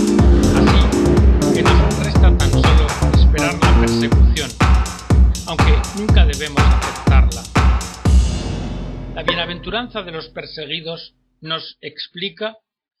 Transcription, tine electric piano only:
0, 0, Header, 1, 2, 480
1, 0, Start_track
1, 0, Tempo, 491803
1, 180, Time_signature, 4, 2, 24, 8
1, 12469, End_track
2, 0, Start_track
2, 0, Title_t, "Tine electric piano"
2, 0, Program_c, 0, 4
2, 66, Note_on_c, 0, 56, 86
2, 68, Note_on_c, 0, 58, 78
2, 71, Note_on_c, 0, 62, 79
2, 72, Note_on_c, 0, 65, 76
2, 75, Note_on_c, 0, 67, 92
2, 162, Note_off_c, 0, 56, 0
2, 163, Note_off_c, 0, 58, 0
2, 164, Note_off_c, 0, 62, 0
2, 165, Note_off_c, 0, 65, 0
2, 166, Note_off_c, 0, 67, 0
2, 179, Note_on_c, 0, 56, 93
2, 181, Note_on_c, 0, 60, 84
2, 183, Note_on_c, 0, 62, 87
2, 184, Note_on_c, 0, 65, 88
2, 187, Note_on_c, 0, 67, 106
2, 517, Note_off_c, 0, 56, 0
2, 518, Note_off_c, 0, 60, 0
2, 519, Note_off_c, 0, 62, 0
2, 519, Note_off_c, 0, 65, 0
2, 521, Note_off_c, 0, 67, 0
2, 545, Note_on_c, 0, 56, 93
2, 547, Note_on_c, 0, 60, 85
2, 549, Note_on_c, 0, 62, 86
2, 551, Note_on_c, 0, 65, 82
2, 554, Note_on_c, 0, 67, 101
2, 648, Note_off_c, 0, 56, 0
2, 649, Note_off_c, 0, 60, 0
2, 650, Note_off_c, 0, 62, 0
2, 651, Note_off_c, 0, 65, 0
2, 652, Note_off_c, 0, 67, 0
2, 895, Note_on_c, 0, 56, 92
2, 897, Note_on_c, 0, 60, 83
2, 899, Note_on_c, 0, 62, 85
2, 901, Note_on_c, 0, 65, 85
2, 903, Note_on_c, 0, 67, 102
2, 1350, Note_off_c, 0, 56, 0
2, 1351, Note_off_c, 0, 60, 0
2, 1352, Note_off_c, 0, 62, 0
2, 1353, Note_off_c, 0, 65, 0
2, 1355, Note_off_c, 0, 67, 0
2, 1377, Note_on_c, 0, 56, 78
2, 1379, Note_on_c, 0, 60, 70
2, 1381, Note_on_c, 0, 62, 70
2, 1383, Note_on_c, 0, 65, 70
2, 1385, Note_on_c, 0, 67, 83
2, 1716, Note_off_c, 0, 56, 0
2, 1717, Note_off_c, 0, 60, 0
2, 1718, Note_off_c, 0, 62, 0
2, 1719, Note_off_c, 0, 65, 0
2, 1720, Note_off_c, 0, 67, 0
2, 1745, Note_on_c, 0, 56, 94
2, 1748, Note_on_c, 0, 60, 85
2, 1749, Note_on_c, 0, 62, 85
2, 1752, Note_on_c, 0, 65, 84
2, 1753, Note_on_c, 0, 67, 102
2, 1848, Note_off_c, 0, 56, 0
2, 1849, Note_off_c, 0, 60, 0
2, 1850, Note_off_c, 0, 62, 0
2, 1851, Note_off_c, 0, 65, 0
2, 1852, Note_off_c, 0, 67, 0
2, 12469, End_track
0, 0, End_of_file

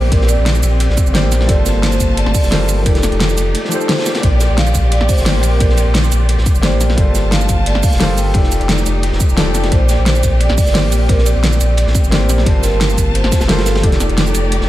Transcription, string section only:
0, 0, Header, 1, 2, 480
1, 0, Start_track
1, 0, Key_signature, -2, "major"
1, 0, Tempo, 342857
1, 167, Time_signature, 4, 2, 24, 8
1, 20553, End_track
2, 0, Start_track
2, 0, Title_t, "String section"
2, 0, Program_c, 0, 48
2, 0, Note_on_c, 0, 60, 85
2, 0, Note_on_c, 0, 67, 91
2, 0, Note_on_c, 0, 74, 74
2, 2030, Note_off_c, 0, 67, 0
2, 2031, Note_off_c, 0, 74, 0
2, 2083, Note_on_c, 0, 65, 74
2, 2086, Note_on_c, 0, 81, 92
2, 2087, Note_on_c, 0, 58, 85
2, 3952, Note_off_c, 0, 60, 0
2, 3986, Note_off_c, 0, 65, 0
2, 3988, Note_off_c, 0, 58, 0
2, 3988, Note_off_c, 0, 81, 0
2, 3997, Note_on_c, 0, 57, 77
2, 3997, Note_on_c, 0, 74, 76
2, 3998, Note_on_c, 0, 63, 74
2, 3999, Note_on_c, 0, 67, 93
2, 5903, Note_off_c, 0, 57, 0
2, 5903, Note_off_c, 0, 63, 0
2, 5921, Note_on_c, 0, 60, 82
2, 9706, Note_off_c, 0, 74, 0
2, 9707, Note_off_c, 0, 67, 0
2, 9725, Note_off_c, 0, 60, 0
2, 9760, Note_on_c, 0, 58, 82
2, 9760, Note_on_c, 0, 65, 78
2, 9760, Note_on_c, 0, 81, 91
2, 9764, Note_on_c, 0, 60, 73
2, 11664, Note_off_c, 0, 58, 0
2, 11664, Note_off_c, 0, 81, 0
2, 11665, Note_off_c, 0, 65, 0
2, 11666, Note_off_c, 0, 60, 0
2, 11687, Note_on_c, 0, 57, 78
2, 11687, Note_on_c, 0, 67, 93
2, 11688, Note_on_c, 0, 63, 76
2, 11688, Note_on_c, 0, 74, 79
2, 13588, Note_off_c, 0, 57, 0
2, 13588, Note_off_c, 0, 63, 0
2, 13607, Note_on_c, 0, 60, 80
2, 17391, Note_off_c, 0, 67, 0
2, 17392, Note_off_c, 0, 74, 0
2, 17450, Note_on_c, 0, 58, 80
2, 17451, Note_on_c, 0, 65, 75
2, 17453, Note_on_c, 0, 81, 86
2, 19311, Note_off_c, 0, 60, 0
2, 19349, Note_off_c, 0, 58, 0
2, 19350, Note_off_c, 0, 65, 0
2, 19351, Note_off_c, 0, 81, 0
2, 19370, Note_on_c, 0, 67, 94
2, 19371, Note_on_c, 0, 63, 76
2, 19371, Note_on_c, 0, 74, 75
2, 19372, Note_on_c, 0, 57, 79
2, 20553, Note_off_c, 0, 57, 0
2, 20553, Note_off_c, 0, 63, 0
2, 20553, Note_off_c, 0, 67, 0
2, 20553, Note_off_c, 0, 74, 0
2, 20553, End_track
0, 0, End_of_file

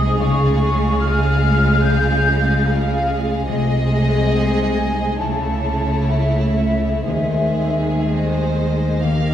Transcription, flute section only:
0, 0, Header, 1, 2, 480
1, 0, Start_track
1, 0, Key_signature, -4, "major"
1, 0, Tempo, 819672
1, 115, Time_signature, 4, 2, 24, 8
1, 2036, Tempo, 864553
1, 2996, Tempo, 891530
1, 3476, Tempo, 991736
1, 4436, Tempo, 949367
1, 5070, End_track
2, 0, Start_track
2, 0, Title_t, "Flute section"
2, 0, Program_c, 0, 73
2, 0, Note_on_c, 0, 87, 91
2, 106, Note_off_c, 0, 87, 0
2, 109, Note_on_c, 0, 85, 81
2, 579, Note_off_c, 0, 85, 0
2, 588, Note_on_c, 0, 89, 91
2, 1060, Note_off_c, 0, 89, 0
2, 1067, Note_on_c, 0, 91, 89
2, 1553, Note_off_c, 0, 91, 0
2, 1555, Note_on_c, 0, 77, 90
2, 1888, Note_off_c, 0, 77, 0
2, 2041, Note_on_c, 0, 75, 79
2, 2519, Note_off_c, 0, 75, 0
2, 2528, Note_on_c, 0, 80, 78
2, 2993, Note_on_c, 0, 81, 70
2, 2997, Note_off_c, 0, 80, 0
2, 3469, Note_on_c, 0, 76, 76
2, 3474, Note_off_c, 0, 81, 0
2, 3934, Note_off_c, 0, 76, 0
2, 3940, Note_on_c, 0, 76, 71
2, 4421, Note_off_c, 0, 76, 0
2, 4434, Note_on_c, 0, 75, 63
2, 5070, Note_off_c, 0, 75, 0
2, 5070, End_track
0, 0, End_of_file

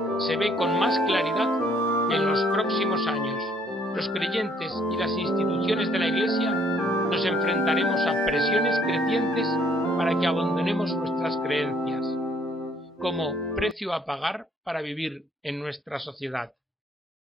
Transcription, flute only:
0, 0, Header, 1, 2, 480
1, 0, Start_track
1, 0, Key_signature, -1, "major"
1, 0, Tempo, 514139
1, 545, Time_signature, 4, 2, 24, 8
1, 9675, Tempo, 524934
1, 12736, End_track
2, 0, Start_track
2, 0, Title_t, "Flute"
2, 0, Program_c, 0, 73
2, 0, Note_on_c, 0, 82, 103
2, 283, Note_off_c, 0, 82, 0
2, 537, Note_on_c, 0, 81, 127
2, 1017, Note_on_c, 0, 84, 123
2, 1031, Note_off_c, 0, 81, 0
2, 1482, Note_off_c, 0, 84, 0
2, 1488, Note_on_c, 0, 86, 127
2, 1969, Note_on_c, 0, 88, 120
2, 1983, Note_off_c, 0, 86, 0
2, 2329, Note_off_c, 0, 88, 0
2, 2334, Note_on_c, 0, 86, 94
2, 2389, Note_off_c, 0, 86, 0
2, 2455, Note_on_c, 0, 86, 109
2, 2939, Note_on_c, 0, 84, 89
2, 2953, Note_off_c, 0, 86, 0
2, 3325, Note_off_c, 0, 84, 0
2, 3551, Note_on_c, 0, 86, 85
2, 3663, Note_off_c, 0, 86, 0
2, 3668, Note_on_c, 0, 88, 83
2, 3788, Note_on_c, 0, 89, 88
2, 3802, Note_off_c, 0, 88, 0
2, 3907, Note_on_c, 0, 91, 88
2, 3921, Note_off_c, 0, 89, 0
2, 4024, Note_off_c, 0, 91, 0
2, 4029, Note_on_c, 0, 89, 78
2, 4136, Note_off_c, 0, 89, 0
2, 4142, Note_on_c, 0, 88, 81
2, 4283, Note_on_c, 0, 86, 74
2, 4297, Note_off_c, 0, 88, 0
2, 4385, Note_off_c, 0, 86, 0
2, 4391, Note_on_c, 0, 84, 101
2, 4875, Note_off_c, 0, 84, 0
2, 4888, Note_on_c, 0, 88, 102
2, 5372, Note_on_c, 0, 89, 92
2, 5386, Note_off_c, 0, 88, 0
2, 5607, Note_on_c, 0, 91, 102
2, 5621, Note_off_c, 0, 89, 0
2, 5860, Note_on_c, 0, 89, 116
2, 5874, Note_off_c, 0, 91, 0
2, 6328, Note_off_c, 0, 89, 0
2, 6334, Note_on_c, 0, 86, 119
2, 6638, Note_off_c, 0, 86, 0
2, 6816, Note_on_c, 0, 89, 123
2, 7289, Note_on_c, 0, 91, 108
2, 7303, Note_off_c, 0, 89, 0
2, 7526, Note_off_c, 0, 91, 0
2, 7532, Note_on_c, 0, 93, 123
2, 7756, Note_off_c, 0, 93, 0
2, 7761, Note_on_c, 0, 91, 123
2, 8229, Note_off_c, 0, 91, 0
2, 8241, Note_on_c, 0, 79, 120
2, 8708, Note_on_c, 0, 82, 107
2, 8722, Note_off_c, 0, 79, 0
2, 9187, Note_on_c, 0, 84, 121
2, 9201, Note_off_c, 0, 82, 0
2, 9666, Note_off_c, 0, 84, 0
2, 9672, Note_on_c, 0, 81, 93
2, 9933, Note_off_c, 0, 81, 0
2, 10147, Note_on_c, 0, 81, 94
2, 10636, Note_on_c, 0, 79, 75
2, 10650, Note_off_c, 0, 81, 0
2, 11840, Note_off_c, 0, 79, 0
2, 12085, Note_on_c, 0, 77, 58
2, 12736, Note_off_c, 0, 77, 0
2, 12736, End_track
0, 0, End_of_file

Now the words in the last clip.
se ve con más claridad que en los próximos años los creyentes y las instituciones de la Iglesia nos enfrentaremos a presiones crecientes para que abandonemos nuestras creencias, como precio a pagar para vivir en nuestra sociedad.